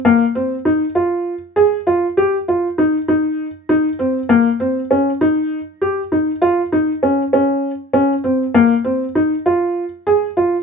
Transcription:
\new Staff \with { instrumentName = "Felt piano" } { \time 7/8 \key bes \dorian \tempo 4 = 99 bes8 c'8 ees'8 f'4 aes'8 f'8 | g'8 f'8 ees'8 ees'4 ees'8 c'8 | bes8 c'8 des'8 ees'4 g'8 ees'8 | f'8 ees'8 des'8 des'4 des'8 c'8 |
bes8 c'8 ees'8 f'4 aes'8 f'8 | }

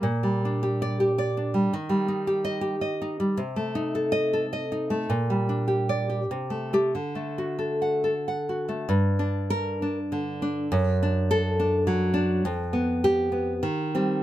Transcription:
\new Staff \with { instrumentName = "Nylon-string guitar" } { \time 3/4 \key g \minor \tempo 4 = 103 << { r4 \tuplet 3/2 { r8 d''4 } r4 | r4 \tuplet 3/2 { r8 ees''4 } r4 | r4 \tuplet 3/2 { r8 ees''4 } r4 | r4 \tuplet 3/2 { r8 d''4 r4 g'8 } |
r4 \tuplet 3/2 { r8 fis''4 } r4 | r4 bes'4 r4 | r4 a'4 r4 | r4 g'4 r8 c'8 | } \\ { \tuplet 3/2 { bes,8 g8 d'8 g'4 g'8 d''8 d'8 g8 } | \tuplet 3/2 { ees8 g8 ees'8 g'4 g'8 ees''8 ees'8 g8 } | \tuplet 3/2 { c8 a8 ees'8 a'4 a'8 ees''8 ees'8 a8 } | \tuplet 3/2 { bes,8 g8 d'8 g'4 g'8 c8 a8 a8 } |
\tuplet 3/2 { d8 a8 fis'8 a'4 a'8 fis''8 fis'8 a8 } | g,8 d'4 d'8 d8 d'8 | fis,8 d'4 d'8 fis8 d'8 | f,8 b4 b8 ees8 g8 | } >> }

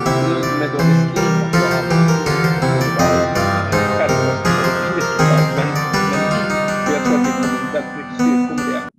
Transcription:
<<
  \new Staff \with { instrumentName = "Harpsichord" } { \time 4/4 \key f \mixolydian \tempo 4 = 81 << { e''8 d''8 c''8 bes'8 a'16 c''8 bes'16 a'16 c''8 d''16 | \key g \phrygian ees''8 d''8 c''8 bes'8 aes'16 c''8 bes'16 aes'16 c''8 d''16 | b'2.~ b'8 r8 | } \\ { e'2 f'8 g'8 f'8 e'8 | c'8 f'8 ees'4 d'4 c'4 | d'16 ees'16 f'16 ees'16 d'16 c'16 b16 c'16 d'4 b8 d'8 | } >> }
  \new Staff \with { instrumentName = "Harpsichord" } { \clef bass \time 4/4 \key f \mixolydian c4 e8 g8 f8 e8 d8 c8 | \key g \phrygian f,8 g,8 aes,8 c8 f4 ees8 d8 | g2.~ g8 r8 | }
>>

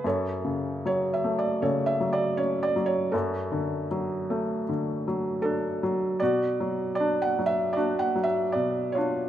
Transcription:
<<
  \new Staff \with { instrumentName = "Felt piano" } { \time 4/4 \key fis \minor \tempo 4 = 78 << { cis''4 \tuplet 3/2 { cis''8 e''8 d''8 cis''8 e''8 d''8 cis''8 d''8 cis''8 } | a'4 r2 a'4 | d''4 \tuplet 3/2 { d''8 fis''8 e''8 d''8 fis''8 e''8 } d''8 cis''8 | } \\ { a'2 a'2 | fis'2 r2 | fis'2 fis'4. eis'8 | } >> }
  \new Staff \with { instrumentName = "Felt piano" } { \clef bass \time 4/4 \key fis \minor fis,8 cis8 fis8 a8 cis8 fis8 cis'8 fis8 | fis,8 d8 fis8 a8 d8 fis8 d'8 fis8 | b,8 fis8 d'8 fis8 d'8 fis8 b,8 d'8 | }
>>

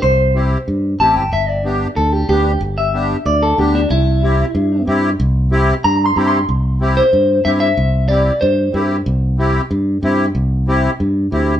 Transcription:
<<
  \new Staff \with { instrumentName = "Clean electric guitar" } { \time 4/4 \key c \major \tempo 4 = 186 c''4 r2 a''8 g''8 | e''8 d''4. a'8 g'8 g'4 | r8 e''4. d''8 a'8 g'8 d'8 | e'2. r4 |
r2 \tuplet 3/2 { bes''4 c'''8 bes''8 c'''4 } | r4. c''4. e''8 e''8~ | e''4 d''4 c''4. r8 | r1 |
r1 | }
  \new Staff \with { instrumentName = "Accordion" } { \time 4/4 \key c \major r4 <c' e' g'>8 r4. <c' e' g'>8 r8 | r4 <b d' g'>8 r4. <b d' g'>8 r8 | r4 <b d' g'>8 r4. <b d' g'>8 r8 | r4 <c' e' g'>8 r4. <c' e' g'>8 r8 |
r4 <c' e' g'>8 r4. <c' e' g'>8 r8 | r4 <c' e' g'>8 r4. <c' e' g'>8 r8 | r4 <c' e' g'>8 r4. <c' e' g'>8 r8 | r4 <c' e' g'>8 r4. <c' e' g'>8 r8 |
r4 <c' e' g'>8 r4. <c' e' g'>8 r8 | }
  \new Staff \with { instrumentName = "Fingered electric bass" } { \clef bass \time 4/4 \key c \major c,2 g,4 a,,8 g,,8 | g,,2 d,4 d,4 | g,,2 d,4 d,4 | c,2 g,4 g,4 |
c,2 g,4 g,4 | c,2 g,4 g,4 | c,2 g,4 g,4 | c,2 g,4 g,4 |
c,2 g,4 d,4 | }
>>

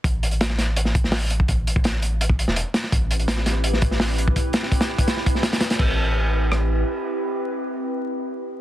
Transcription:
<<
  \new Staff \with { instrumentName = "Ambient pad" } { \time 4/4 \key a \minor \tempo 4 = 167 r1 | r1 | <c' e' g' b'>2. <c' e' g' b'>8 <c' e' g' b'>8 | <c' e' g' b'>2.~ <c' e' g' b'>8 <c' e' g' b'>8 |
<c' e' g' b'>1~ | <c' e' g' b'>1 | }
  \new Staff \with { instrumentName = "Sub bass" } { \clef bass \time 4/4 \key a \minor a,,1 | a,,2~ a,,8. e,,8 r8. | a,,1 | r1 |
a,,2. r4 | r1 | }
  \new DrumStaff \with { instrumentName = "Drums" } \drummode { \time 4/4 <hh bd>8 hh16 hh16 <hh sn>16 sn16 <hh sn>8 hh16 sn16 <hh bd>16 sn16 <hho sn>8 hh16 bd16 | <hh bd>8 hh16 bd16 <hh sn>8 hh8 hh16 bd16 hh16 sn16 hh8 <hh sn>16 sn16 | <hh bd>8 hh16 hh16 <hh sn>16 sn16 <hh sn>8 hh16 sn16 <hh bd>16 sn16 <hho sn>8 hh16 bd16 | <hh bd>8 <hh sn>16 sn16 <hh bd>16 <hh sn>8 <hh bd>16 <hh sn>16 sn16 <hh bd>16 sn16 <hh sn>16 <hh sn>16 <hh sn>16 <hh sn>16 |
<cymc bd>4 r4 ss4 r4 | r4 r4 r4 r4 | }
>>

